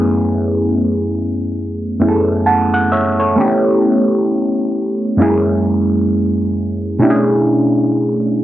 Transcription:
Already playing: F#2 A3 B3 C#4 E4 G#4
1.99 F#2 A3 B3 C#4 E4 G#4
2.08 A4
2.46 F#5 A5
2.74 F#5
2.92 C#5 E5
3.20 A4 C#5
3.35 A3 B3 C#4 D4
3.40 G4
3.45 E4
5.17 F#2 G#3 A#3 C#4 E4
5.22 G#4
6.99 B2 A3 C#4 D4 E4
7.03 G4
7.10 G#4

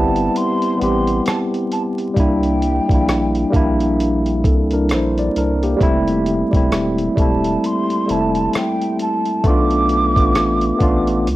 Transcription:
Already playing: G1 G3 B3 C4 E4 G4 A5
0.16 closed hi-hat
0.36 C6, closed hi-hat
0.62 closed hi-hat
0.77 G3 B3
0.81 A1 C4 G4 C6, closed hi-hat
1.07 closed hi-hat
1.26 A5, cross-stick, closed hi-hat
1.54 closed hi-hat
1.72 A5, closed hi-hat
1.98 closed hi-hat
2.14 C2 G3 A#3, kick, closed hi-hat
2.18 D4 E4 G5
2.43 closed hi-hat
2.62 closed hi-hat
2.88 A#1 G3 A#3 D4, kick, closed hi-hat
2.94 E4
3.09 cross-stick, closed hi-hat
3.35 closed hi-hat
3.50 A#1 G3 A#3 D4, kick, closed hi-hat
3.56 E4
3.80 closed hi-hat
4.00 closed hi-hat
4.26 closed hi-hat
4.44 C2 C4 A4, kick, closed hi-hat
4.71 D4 A#4, closed hi-hat
4.89 A#1, cross-stick, closed hi-hat
4.94 E4 C5
5.18 D5, closed hi-hat
5.36 C2 D4 A#4, closed hi-hat
5.63 A#3 G4, closed hi-hat
5.77 G3 A3 C4
5.81 F1 E4, kick, closed hi-hat
6.08 closed hi-hat
6.26 closed hi-hat
6.51 E1 G3 A3 C4, kick, closed hi-hat
6.57 E4
6.72 cross-stick, closed hi-hat
6.98 closed hi-hat
7.15 E1 G3 A3 C4 A5, kick, closed hi-hat
7.21 E4
7.44 closed hi-hat
7.64 C6, closed hi-hat
7.90 closed hi-hat
8.06 F1 G3 A3 C4, closed hi-hat
8.11 E4 A5
8.35 closed hi-hat
8.53 G5, cross-stick, closed hi-hat
8.81 closed hi-hat
8.99 A5, closed hi-hat
9.25 closed hi-hat
9.44 B1 A3 B3 D4 D6, kick, closed hi-hat
9.49 F4
9.71 closed hi-hat
9.89 closed hi-hat
10.16 A1 A3 B3 D4, kick, closed hi-hat
10.22 F4
10.35 cross-stick, closed hi-hat
10.61 closed hi-hat
10.77 A1 A3 B3 D4, kick, closed hi-hat
10.83 F4
11.07 closed hi-hat
11.27 C#2, closed hi-hat

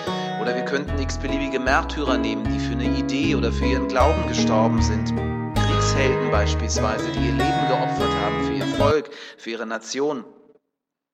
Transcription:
Already playing: B4 C#5 D#5
0.06 D#3 F#3 F#4
0.46 B4 C#5 D#5
0.87 E1 E3
1.28 C#4 E4 G#4
1.67 B1 B2
2.06 C#4 E4 G#4
2.44 C#2 C#3
2.84 C#4 E4 B4
3.23 C#2 G#3
3.61 C#4 E4 B4
3.99 D#2 A#2 D#3 D#4
4.37 A#3 D#4 G#4
4.77 D#2 D#3
5.16 A#3 D#4 G4
5.54 G#1 D#3 G#3 G#4
5.95 D#4 G#4 B4
6.34 D#2 D#3
6.75 B2 D#4 G#4 B4
6.97 C#3 E4
7.17 C#2 C#3
7.39 D#3 F#4
7.58 C#4
7.97 D#2 E3 G#3 G#4
8.39 C#4
8.57 C#3 E4
8.71 C#3 E4
8.78 G#1 C3 G#3 D#4

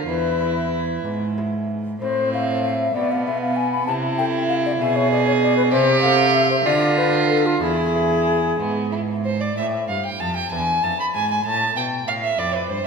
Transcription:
0.07 E2 E4 B4
0.40 B3 E4 G#4
1.05 G#2
1.37 B3 E4 G#4
2.01 A2 C4 C5
2.33 A3 E4 C5 F5
2.65 E5
2.95 B2 B3 D5
3.11 F5
3.27 G#3 E4 B4 E5
3.42 F5
3.56 G#5
3.72 B5
3.87 C3 E4 A5
4.18 A3 E4 A4 G5
4.49 F5
4.66 D5
4.80 B2 G#4 E5
4.96 C#5
5.12 B3 D4 G#4 D5
5.27 C#5
5.42 D5
5.57 B4
5.71 C3 G4 C5
6.01 A3 E4 A4 F5
6.34 E5
6.50 C5
6.65 D3 F4 D5
6.98 B3 F4 A4 B4
7.29 A4
7.46 F4
7.61 E2 E4 G#4
7.95 B3 E4 G#4
8.59 G#2 B3
8.91 B3 E4 G#4
9.25 C5
9.40 D5
9.57 A2 C4 E4 A4 E5
9.88 G2 F5
10.04 G5
10.19 F2 A5
10.35 G5
10.51 E2 D4 E4 B4 G#5
10.83 F2 A5
10.99 B5
11.14 G#2 G#5
11.30 G#5
11.45 A2 A5
11.77 B2 G5
12.07 A2 F5
12.23 E5
12.38 F2 C4 E4 A4 D5
12.55 B4
12.69 G2 C5

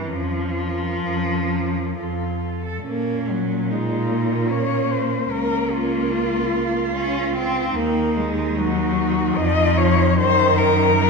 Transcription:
Already playing: E3
0.09 F2 F3 C#4
0.55 A#4
1.04 F2 C#4
1.50 A#4
1.97 F2 F4 A4
2.42 A4
2.66 A4
2.85 A#2 A#3 C#4
3.29 F#3
3.69 G#3 D#4 F4
4.11 A#3
4.49 C#4 C#5
4.91 C5
5.31 C#2 A#3 C#4 A#4
5.74 F4
6.13 F4
6.95 C#4
7.35 C4
7.72 D#2 A#3 D#4
8.16 G#3
8.56 F#3 F#4
9.36 F2 F3 D#5
9.77 C#5
10.18 F#2 D#3 D#4 C5
10.57 A#4
10.96 F#3

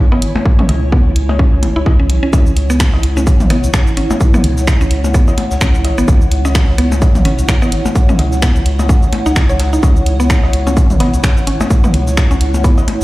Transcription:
Already playing: E4 C#5 G#5
0.12 B3, cowbell
0.22 G#1, closed hi-hat
0.36 percussion blips
0.46 kick
0.59 C#4, mid tom
0.69 C#2, closed hi-hat, cowbell
0.92 B3, kick
1.16 C#2, closed hi-hat
1.29 cowbell, percussion blips
1.39 C#4, kick
1.63 G#1, closed hi-hat, percussion blips
1.76 C#2 E4
1.86 kick, cowbell
2.00 C#4 F#5
2.10 B1, closed hi-hat
2.23 C#4
2.33 C#2 C#4, kick, closed hi-hat, cowbell, cabasa
2.47 cabasa
2.56 C#2, closed hi-hat
2.70 B3, snare, cabasa
2.80 finger snap, kick, snare, closed hi-hat, cabasa
2.93 snare, cowbell
3.03 C#2, closed hi-hat
3.17 C#4, percussion blips, cabasa
3.27 kick, closed hi-hat, cabasa
3.40 B1, closed hi-hat, mid tom, cabasa
3.50 G#1 B3, snare, closed hi-hat, cowbell
3.64 C#2, closed hi-hat, cabasa
3.74 finger snap, kick, snare, closed hi-hat, cabasa
3.87 cabasa
3.97 G#1 C#4, closed hi-hat
4.11 cowbell, percussion blips, cabasa
4.21 kick, closed hi-hat, cabasa
4.34 B3, mid tom, cabasa
4.44 C#2, closed hi-hat
4.57 snare, cabasa
4.67 finger snap, kick, snare, closed hi-hat, cowbell, cabasa
4.81 C#4, closed hi-hat, cabasa
4.91 C#2, closed hi-hat
5.04 percussion blips, cabasa
5.14 B3, kick, closed hi-hat, cabasa
5.28 cowbell, cabasa
5.38 closed hi-hat, percussion blips
5.51 C#2, snare, cabasa
5.61 C#4, finger snap, kick, snare, closed hi-hat, cabasa
5.75 cabasa
5.85 closed hi-hat, cowbell
5.98 G#1 B3, closed hi-hat, cabasa
6.08 C#2, kick, closed hi-hat, cabasa
6.22 cabasa
6.31 C#2, closed hi-hat
6.45 C#4, snare, cowbell, cabasa
6.55 finger snap, kick, snare, closed hi-hat, cabasa
6.68 snare
6.78 C#2 B3, closed hi-hat
6.92 percussion blips, cabasa
7.02 kick, closed hi-hat, cowbell, cabasa
7.15 B1, closed hi-hat, mid tom, cabasa
7.25 G#1 C#4, snare, closed hi-hat
7.39 C#2, closed hi-hat, cabasa
7.49 finger snap, kick, snare, closed hi-hat, cabasa
7.62 B3, cowbell, cabasa
7.72 G#1, closed hi-hat
7.86 percussion blips, cabasa
7.96 kick, closed hi-hat, cabasa
8.09 C#4, mid tom, cabasa
8.19 C#2, closed hi-hat, cowbell
8.32 snare, cabasa
8.42 B3, finger snap, kick, snare, closed hi-hat, cabasa
8.56 closed hi-hat, cabasa
8.66 C#2, closed hi-hat
8.79 cowbell, percussion blips, cabasa
8.89 C#4, kick, closed hi-hat, cabasa
9.03 cabasa
9.13 closed hi-hat, percussion blips
9.26 C#2 D#4, snare, cabasa
9.36 finger snap, kick, snare, closed hi-hat, cowbell, cabasa
9.49 C#2 C#5, cabasa
9.60 snare, closed hi-hat
9.73 D#4, snare, cabasa
9.83 C#2 C#4, kick, closed hi-hat, cowbell, cabasa
9.97 cabasa
10.06 C#2, closed hi-hat
10.20 B3, snare, cabasa
10.30 finger snap, kick, snare, closed hi-hat, cabasa
10.43 snare, cowbell
10.53 C#2, closed hi-hat
10.67 C#4, percussion blips, cabasa
10.77 kick, closed hi-hat, cabasa
10.90 B1, closed hi-hat, mid tom, cabasa
11.00 G#1 B3, snare, closed hi-hat, cowbell
11.14 C#2, closed hi-hat, cabasa
11.24 finger snap, kick, snare, closed hi-hat, cabasa
11.37 cabasa
11.47 G#1 C#4, closed hi-hat
11.61 cowbell, percussion blips, cabasa
11.70 kick, closed hi-hat, cabasa
11.84 B3, mid tom, cabasa
11.94 C#2, closed hi-hat
12.07 snare, cabasa
12.17 finger snap, kick, snare, closed hi-hat, cowbell, cabasa
12.31 C#4, closed hi-hat, cabasa
12.41 C#2, closed hi-hat
12.54 percussion blips, cabasa
12.64 B3, kick, closed hi-hat, cabasa
12.78 cowbell, cabasa
12.88 closed hi-hat, percussion blips

